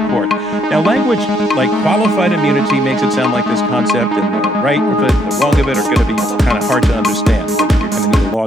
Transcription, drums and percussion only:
0.31 high woodblock medium
0.85 high woodblock soft
1.50 high woodblock medium
2.05 high woodblock soft
2.70 high woodblock medium
3.24 high woodblock soft
3.90 high woodblock medium
4.44 high woodblock soft
5.09 kick loud
5.09 snare soft
5.09 closed hi-hat medium
5.09 high woodblock soft
5.31 open hi-hat loud
5.42 closed hi-hat medium
5.42 high woodblock medium
5.53 kick loud
5.53 snare soft
5.53 closed hi-hat medium
5.63 high woodblock soft
5.74 open hi-hat medium
5.85 closed hi-hat medium
5.96 kick loud
5.96 snare soft
5.96 closed hi-hat medium
5.96 high woodblock medium
6.18 open hi-hat loud
6.18 high woodblock soft
6.29 closed hi-hat medium
6.40 kick loud
6.40 snare medium
6.40 closed hi-hat medium
6.50 high woodblock medium
6.61 open hi-hat loud
6.72 closed hi-hat medium
6.72 high woodblock soft
6.83 kick loud
6.83 snare medium
6.83 closed hi-hat medium
7.05 open hi-hat loud
7.05 high woodblock medium
7.16 closed hi-hat medium
7.26 kick loud
7.26 snare medium
7.26 closed hi-hat medium
7.26 high woodblock soft
7.48 open hi-hat medium
7.59 closed hi-hat medium
7.59 high woodblock medium
7.70 kick loud
7.70 snare medium
7.70 closed hi-hat medium
7.81 high woodblock soft
7.92 open hi-hat loud
8.03 closed hi-hat medium
8.13 kick loud
8.13 snare medium
8.13 closed hi-hat medium
8.13 high woodblock medium

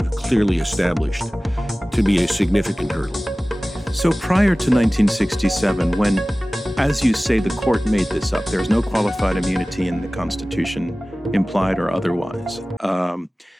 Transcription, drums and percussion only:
0.12 open hi-hat medium
0.24 open hi-hat loud
0.48 kick loud
0.72 open hi-hat loud
0.97 kick loud
1.21 open hi-hat loud
1.45 kick loud
1.69 open hi-hat loud
1.93 kick loud
1.93 tambourine soft
2.06 cross-stick medium
2.06 tambourine soft
2.18 open hi-hat loud
2.18 tambourine medium
2.30 cross-stick medium
2.30 tambourine soft
2.42 kick loud
2.42 tambourine soft
2.66 cross-stick medium
2.66 open hi-hat loud
2.66 tambourine medium
2.78 tambourine soft
2.90 kick loud
2.90 cross-stick medium
2.90 tambourine soft
3.03 tambourine soft
3.14 open hi-hat loud
3.14 tambourine loud
3.27 cross-stick medium
3.27 tambourine soft
3.39 kick loud
3.39 tambourine medium
3.51 cross-stick medium
3.51 tambourine soft
3.63 open hi-hat loud
3.63 tambourine medium
3.75 tambourine soft
3.87 kick loud
3.87 cross-stick soft
3.87 tambourine soft
3.99 open hi-hat medium
3.99 tambourine soft
4.11 cross-stick medium
4.11 open hi-hat loud
4.11 tambourine medium
4.23 tambourine soft
4.35 kick loud
4.35 tambourine soft
4.48 cross-stick medium
4.60 open hi-hat loud
4.60 tambourine medium
4.72 cross-stick medium
4.72 tambourine soft
4.83 kick loud
4.83 tambourine soft
4.96 tambourine soft
5.07 cross-stick soft
5.07 open hi-hat medium
5.07 tambourine medium
5.21 tambourine soft
5.32 kick loud
5.32 cross-stick medium
5.32 tambourine medium
5.45 tambourine soft
5.56 open hi-hat loud
5.56 tambourine medium
5.69 cross-stick medium
5.69 tambourine soft
5.80 kick loud
5.80 tambourine soft
5.93 cross-stick medium
5.93 tambourine soft
6.04 open hi-hat medium
6.04 tambourine medium
6.17 tambourine soft
6.29 kick loud
6.29 cross-stick soft
6.29 tambourine soft
6.53 cross-stick medium
6.53 open hi-hat loud
6.53 tambourine medium
6.66 tambourine soft
6.77 kick loud
6.77 tambourine medium
6.90 cross-stick medium
6.90 tambourine soft
7.01 open hi-hat loud
7.01 tambourine medium
7.14 cross-stick medium
7.14 tambourine soft
7.26 kick loud
7.26 tambourine medium
7.38 tambourine soft
7.50 cross-stick medium
7.50 open hi-hat loud
7.50 tambourine medium
7.62 tambourine soft
7.74 kick loud
7.74 cross-stick medium
7.74 tambourine soft
7.86 open hi-hat medium
7.86 tambourine soft
7.98 open hi-hat loud
7.98 tambourine medium
8.10 cross-stick soft
8.10 tambourine soft
8.22 kick loud
8.22 tambourine soft
8.35 cross-stick medium
8.35 tambourine soft
8.46 open hi-hat loud
8.46 tambourine medium
8.59 tambourine soft
8.71 kick loud
8.71 cross-stick soft
8.71 tambourine medium
8.84 tambourine soft
8.95 cross-stick medium
8.95 open hi-hat medium
8.95 tambourine medium
9.08 tambourine soft
9.19 kick loud
9.19 tambourine medium
9.31 cross-stick soft
9.31 high tom medium
9.31 tambourine soft
9.43 open hi-hat loud
9.43 mid tom medium
9.43 tambourine medium
9.56 cross-stick medium
9.56 mid tom medium
9.56 tambourine soft
9.80 mid tom medium
10.16 mid tom medium
10.53 mid tom medium
10.89 mid tom medium
11.25 mid tom medium
11.61 mid tom medium
11.98 mid tom medium
12.34 mid tom medium
12.70 mid tom medium

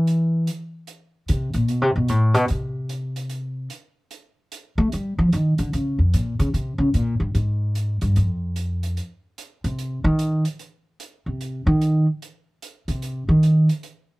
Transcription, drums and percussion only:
0.07 closed hi-hat soft
0.47 closed hi-hat soft
0.87 closed hi-hat soft
1.28 closed hi-hat soft
1.54 closed hi-hat soft
1.68 closed hi-hat soft
2.08 closed hi-hat soft
2.35 closed hi-hat soft
2.48 closed hi-hat soft
2.89 closed hi-hat soft
3.16 closed hi-hat soft
3.30 closed hi-hat soft
3.70 closed hi-hat soft
4.11 closed hi-hat soft
4.52 closed hi-hat soft
4.92 closed hi-hat soft
5.33 closed hi-hat soft
5.58 closed hi-hat soft
5.73 closed hi-hat soft
6.14 closed hi-hat soft
6.40 closed hi-hat soft
6.54 closed hi-hat soft
6.94 closed hi-hat soft
7.35 closed hi-hat soft
7.75 closed hi-hat soft
8.01 closed hi-hat soft
8.16 closed hi-hat soft
8.56 closed hi-hat soft
8.83 closed hi-hat soft
8.97 closed hi-hat soft
9.38 closed hi-hat soft
9.64 closed hi-hat soft
9.79 closed hi-hat soft
10.19 closed hi-hat soft
10.45 closed hi-hat soft
10.59 closed hi-hat soft
11.00 closed hi-hat soft
11.41 closed hi-hat soft
11.81 closed hi-hat soft
12.22 closed hi-hat soft
12.62 closed hi-hat soft
12.88 closed hi-hat soft
13.02 closed hi-hat soft
13.43 closed hi-hat soft
13.69 closed hi-hat soft
13.83 closed hi-hat soft

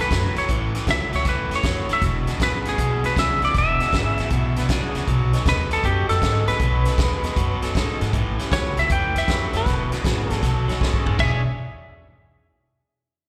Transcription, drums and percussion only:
0.11 kick medium
0.11 snare loud
0.11 closed hi-hat medium
0.36 snare soft
0.36 closed hi-hat medium
0.49 kick medium
0.49 closed hi-hat medium
0.75 snare soft
0.75 closed hi-hat medium
0.87 kick medium
0.87 snare loud
0.87 closed hi-hat medium
1.13 snare soft
1.13 closed hi-hat medium
1.25 kick medium
1.25 snare soft
1.25 closed hi-hat medium
1.51 snare soft
1.51 closed hi-hat medium
1.63 kick medium
1.63 snare loud
1.63 closed hi-hat medium
1.89 snare soft
1.89 closed hi-hat medium
2.02 kick medium
2.02 snare soft
2.02 closed hi-hat medium
2.27 snare soft
2.27 closed hi-hat medium
2.40 kick medium
2.40 snare loud
2.40 closed hi-hat medium
2.65 snare soft
2.65 closed hi-hat medium
2.78 kick medium
2.78 closed hi-hat medium
3.04 snare soft
3.04 closed hi-hat medium
3.16 kick medium
3.16 snare loud
3.16 closed hi-hat medium
3.42 snare soft
3.42 closed hi-hat medium
3.54 kick medium
3.54 snare soft
3.54 closed hi-hat medium
3.80 snare soft
3.80 closed hi-hat medium
3.92 kick medium
3.92 snare loud
3.92 closed hi-hat medium
4.18 snare soft
4.18 closed hi-hat medium
4.30 kick medium
4.30 closed hi-hat medium
4.56 snare soft
4.56 closed hi-hat medium
4.69 kick medium
4.69 snare loud
4.69 closed hi-hat medium
4.95 snare soft
4.95 closed hi-hat medium
5.07 kick medium
5.07 closed hi-hat medium
5.33 snare soft
5.33 closed hi-hat medium
5.46 kick medium
5.46 snare loud
5.46 closed hi-hat medium
5.71 snare soft
5.71 closed hi-hat medium
5.84 kick medium
5.84 closed hi-hat medium
6.09 snare soft
6.09 closed hi-hat medium
6.22 kick medium
6.22 snare loud
6.22 closed hi-hat medium
6.47 snare soft
6.47 closed hi-hat medium
6.59 kick medium
6.59 closed hi-hat medium
6.85 snare soft
6.85 closed hi-hat medium
6.98 kick medium
6.98 snare loud
6.98 closed hi-hat medium
7.23 snare soft
7.23 closed hi-hat medium
7.36 kick medium
7.36 closed hi-hat medium
7.62 snare soft
7.62 closed hi-hat medium
7.75 kick medium
7.75 snare loud
7.75 closed hi-hat medium
8.01 snare soft
8.01 closed hi-hat medium
8.13 kick medium
8.13 closed hi-hat medium
8.39 snare soft
8.39 closed hi-hat medium
8.51 kick medium
8.51 snare loud
8.51 closed hi-hat medium
8.77 snare soft
8.77 closed hi-hat medium
8.89 kick medium
8.89 closed hi-hat medium
9.16 snare soft
9.16 closed hi-hat medium
9.28 kick medium
9.28 snare loud
9.28 closed hi-hat medium
9.53 snare soft
9.53 closed hi-hat medium
9.66 kick medium
9.66 snare soft
9.66 closed hi-hat medium
9.92 snare soft
9.92 closed hi-hat medium
10.04 kick medium
10.04 snare loud
10.04 closed hi-hat medium
10.30 snare soft
10.30 closed hi-hat medium
10.43 kick medium
10.43 snare soft
10.43 closed hi-hat medium
10.69 snare soft
10.69 closed hi-hat medium
10.81 kick medium
10.81 snare medium
10.94 kick medium
11.06 floor tom medium
11.19 kick medium
11.19 crash medium

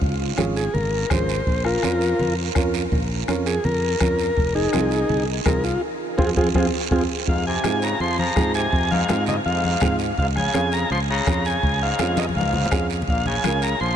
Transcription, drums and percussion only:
0.01 bombo low medium
0.01 high conga soft
0.01 low conga medium
0.01 long guiro medium
0.38 bombo rim medium
0.38 high conga medium
0.38 short guiro medium
0.56 short guiro medium
0.75 high conga soft
0.75 low conga medium
0.75 long guiro medium
1.10 bombo low medium
1.10 bombo rim medium
1.10 high conga medium
1.10 short guiro medium
1.29 short guiro medium
1.46 bombo low medium
1.46 high conga soft
1.46 long guiro medium
1.65 bombo rim medium
1.83 bombo rim medium
1.83 high conga medium
1.83 short guiro medium
2.01 short guiro medium
2.19 high conga soft
2.19 low conga medium
2.19 long guiro medium
2.55 bombo low medium
2.55 bombo rim medium
2.55 high conga medium
2.55 short guiro medium
2.74 short guiro medium
2.92 bombo low medium
2.92 high conga soft
2.92 low conga medium
2.92 long guiro medium
3.28 bombo rim medium
3.28 high conga medium
3.28 short guiro medium
3.46 short guiro medium
3.64 high conga soft
3.64 low conga medium
3.64 long guiro medium
4.00 bombo low medium
4.00 bombo rim medium
4.00 high conga medium
4.00 low conga medium
4.00 short guiro medium
4.19 short guiro medium
4.37 bombo low medium
4.37 high conga soft
4.37 long guiro medium
4.73 bombo rim medium
4.73 high conga medium
4.73 short guiro medium
4.91 short guiro medium
5.09 high conga soft
5.09 low conga medium
5.09 long guiro medium
5.46 bombo low medium
5.46 bombo rim medium
5.46 high conga medium
5.46 short guiro medium
5.64 short guiro medium
6.18 bombo low medium
6.18 high conga loud
6.18 long guiro loud
6.36 bombo low loud
6.36 high conga loud
6.36 long guiro loud
6.55 bombo low loud
6.55 high conga loud
6.55 long guiro loud
6.91 bombo low loud
6.91 high conga loud
7.27 bombo low medium
7.27 high conga soft
7.27 long guiro medium
7.64 bombo rim medium
7.64 high conga medium
7.64 short guiro medium
7.82 short guiro medium
8.00 high conga soft
8.00 long guiro medium
8.19 high conga medium
8.36 bombo low medium
8.36 bombo rim medium
8.36 high conga medium
8.36 short guiro medium
8.54 short guiro medium
8.72 bombo low medium
8.72 high conga soft
8.72 long guiro medium
8.92 high conga medium
9.09 bombo rim medium
9.09 high conga loud
9.09 short guiro medium
9.26 low conga medium
9.26 short guiro medium
9.44 high conga soft
9.44 long guiro medium
9.64 high conga medium
9.80 bombo low medium
9.80 bombo rim medium
9.80 high conga medium
9.80 low conga medium
9.80 short guiro medium
9.99 short guiro medium
10.17 bombo low medium
10.17 high conga soft
10.17 long guiro medium
10.36 bombo rim medium
10.36 high conga medium
10.54 bombo rim medium
10.54 high conga medium
10.54 short guiro medium
10.72 short guiro medium
10.90 high conga soft
10.90 long guiro medium
11.27 bombo low medium
11.27 bombo rim medium
11.27 high conga medium
11.27 short guiro medium
11.45 short guiro medium
11.63 bombo low medium
11.63 high conga soft
11.63 long guiro medium
11.99 bombo rim medium
11.99 high conga medium
11.99 short guiro medium
12.17 high conga medium
12.17 short guiro medium
12.29 high conga medium
12.35 long guiro medium
12.41 high conga medium
12.53 low conga loud
12.66 low conga loud
12.71 bombo low medium
12.71 bombo rim medium
12.71 short guiro medium
12.90 short guiro medium
13.02 low conga medium
13.07 bombo low medium
13.07 high conga soft
13.07 long guiro medium
13.26 high conga medium
13.44 bombo rim medium
13.44 high conga medium
13.44 short guiro medium
13.62 short guiro medium
13.80 high conga soft
13.80 long guiro medium

